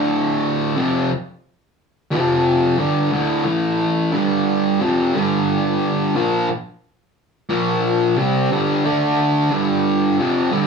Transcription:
distorted electric guitar
Already playing: D2 A2 D3
0.76 F2 C3 F3
2.11 F2 C3 F3
2.78 G2 D3 G3
3.12 D2 A2 D3
3.45 A2 E3 A3
4.12 G2 D3 G3
4.80 F2 C3 F3
5.14 G2 D3 G3
6.15 A#2 F3 A#3
7.49 A#2 F3 A#3
8.16 C3 G3 C4
8.51 G2 D3 G3
8.84 D3 A3 D4
9.51 G2 D3 G3
10.18 F2 C3 F3
10.51 G2 D3 G3

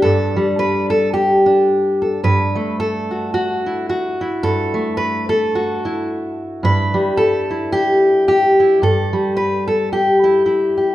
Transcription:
steel-string acoustic guitar
Already playing: G3 D4
0.02 G2 A4
0.36 G3
0.59 B4
0.90 A4
1.13 G4
1.46 D4
2.02 A4
2.24 G2 B4
2.55 A3
2.80 A4
3.11 F#4
3.34 F#4
3.66 E4
3.89 F#4
4.21 E4
4.43 G2 A4
4.74 A3
4.97 B4
5.29 A4
5.55 F#4
5.85 E4
6.63 G2 B4
6.94 G3
7.17 A4
7.50 E4
7.72 G4
8.28 G4
8.60 E4
8.82 G2 A4
9.13 G3
9.37 B4
9.68 A4
9.93 G4
10.24 E4
10.46 E4
10.77 G4

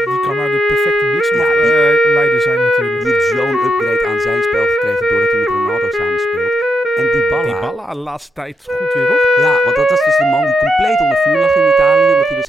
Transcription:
clarinet
0.07 F#4
0.31 G#4
1.20 A#4
2.57 B4
2.81 G#4
3.05 A#4
3.32 G#4
3.54 F#4
3.80 A#4
4.04 G#4
4.54 A#4
4.78 B4
5.01 A#4
5.48 F#4
5.69 A#4
5.93 G#4
6.37 A#4
6.62 B4
6.85 A#4
8.68 B4
9.76 C#5
10.01 D#5
10.21 F5
10.43 D#5
10.67 F#5
10.88 F5
11.12 D#5
11.35 C#5
12.23 D5

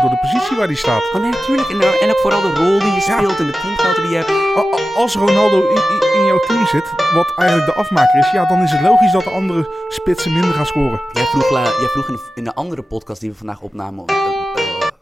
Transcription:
bouzouki
Already playing: F#4
0.35 A4
0.84 A#4
1.33 C5
1.58 D5
1.82 C5
2.31 A#4
2.56 A4
2.81 G4
3.29 A4
3.54 A#4
3.79 A4
4.22 A4
4.28 G4
4.77 A#4
5.28 C5
5.76 D5
6.02 C5
6.43 C5
6.50 A#4
6.99 D5
7.41 F#5
7.48 D#5
7.97 F#5
8.22 F#4
8.71 F#4
9.20 A4
10.18 A#4
10.43 A4
11.16 A#4
11.41 C5
11.66 D5
14.09 G4
14.57 A#4
14.81 D5

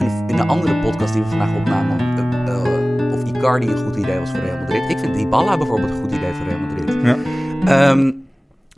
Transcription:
nylon-string guitar
0.00 G#2
0.33 E3
0.66 E3 D4
1.00 A2
1.32 E3
1.66 E3 C4
1.99 B2
2.32 D4
2.65 G#4
2.99 D4
3.35 G#4
3.68 D4
4.04 C3
4.35 C4
4.71 A4
5.06 C4
5.40 A4
5.77 C4
6.12 D3
6.50 A3
6.87 A3 B3
7.25 D#3
7.62 F#3

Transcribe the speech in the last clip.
in, de, in de andere podcast die we vandaag opnamen... eh, eh, of Icardi een goed idee was voor Real Madrid. Ik vind Dybala bijvoorbeeld een goed idee voor Real Madrid. Ja. Ehm,